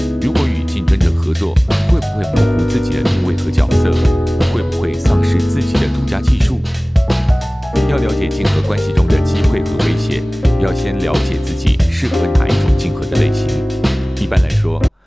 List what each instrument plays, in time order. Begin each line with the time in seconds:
Already playing: double bass C#2, grand piano B3 D#4 E4 G#4
0.00 closed hi-hat
0.21 closed hi-hat
0.34 double bass D#2, snare
0.55 closed hi-hat
0.68 closed hi-hat
0.88 double bass E2, kick, closed hi-hat
1.01 double bass E2, kick, closed hi-hat
1.22 closed hi-hat
1.35 closed hi-hat
1.56 kick, closed hi-hat
1.68 double bass G1, grand piano C#5 E5, snare
1.89 kick, closed hi-hat
2.02 grand piano D#5 F#5, closed hi-hat
2.23 grand piano C#5 E5, closed hi-hat
2.34 double bass G#1, grand piano B3 D4 F#4 A#4, closed hi-hat
2.59 closed hi-hat
2.70 closed hi-hat
2.91 closed hi-hat
3.03 double bass F#1, snare
3.25 closed hi-hat
3.38 closed hi-hat
3.58 double bass E1, kick, closed hi-hat
3.69 double bass E1, grand piano B3 D#4 F#4 G#4, closed hi-hat
3.92 snare, closed hi-hat
4.02 grand piano B3 D#4 F#4 G#4, kick, closed hi-hat
4.26 closed hi-hat
4.38 double bass F1, grand piano C#5, snare
4.60 grand piano G#4 B4
4.72 grand piano E4 G#4, closed hi-hat
4.93 grand piano C#4 E4, closed hi-hat
5.04 double bass F#1, grand piano A3 B3 E4 G#4, kick, closed hi-hat
5.28 closed hi-hat
5.39 closed hi-hat
5.61 closed hi-hat
5.74 double bass C#2, snare
5.94 closed hi-hat
6.07 closed hi-hat
6.27 double bass E1, kick, closed hi-hat
6.40 double bass E1, kick, closed hi-hat
6.64 snare
6.74 closed hi-hat
6.95 grand piano C#5 E5, kick, closed hi-hat
7.08 double bass B1, grand piano E5 G#5, snare
7.29 grand piano D#5 F#5, kick, closed hi-hat
7.41 grand piano F#5 A5, closed hi-hat
7.62 grand piano E5 G#5, closed hi-hat
7.73 double bass C2, grand piano A#3 D4 D#4 G4, closed hi-hat
7.98 closed hi-hat
8.09 closed hi-hat
8.31 closed hi-hat
8.43 double bass G1, snare
8.64 grand piano A4 C5, closed hi-hat
8.76 grand piano G4 A#4, closed hi-hat
8.97 double bass F1, grand piano D#4 G4, kick, closed hi-hat
9.08 double bass F1, grand piano A3 D4 D#4 G4, kick, closed hi-hat
9.33 snare
9.41 grand piano A3 D4 D#4 G4, kick, closed hi-hat
9.66 closed hi-hat
9.78 double bass A1, snare
10.11 closed hi-hat
10.32 closed hi-hat
10.43 double bass A#1, grand piano C4 D4 F4 G4, kick, closed hi-hat
10.67 closed hi-hat
10.78 closed hi-hat
11.00 closed hi-hat
11.13 double bass C2, snare
11.33 closed hi-hat
11.47 closed hi-hat
11.67 double bass E2, kick, closed hi-hat
11.80 double bass E2, kick, closed hi-hat
12.01 snare, closed hi-hat
12.11 grand piano C4 D4 F4 G4, closed hi-hat
12.35 double bass G1, kick, closed hi-hat
12.48 double bass G1, snare
12.68 kick, closed hi-hat
12.81 closed hi-hat
13.02 closed hi-hat
13.12 double bass G#1, grand piano C4 D#4 E4 F#4, closed hi-hat
13.37 closed hi-hat
13.48 closed hi-hat
13.70 closed hi-hat
13.83 double bass C2, snare
14.16 closed hi-hat
14.37 double bass G#1, kick, closed hi-hat
14.50 double bass G#1, closed hi-hat
14.81 grand piano C4 D#4 E4 F#4, kick, closed hi-hat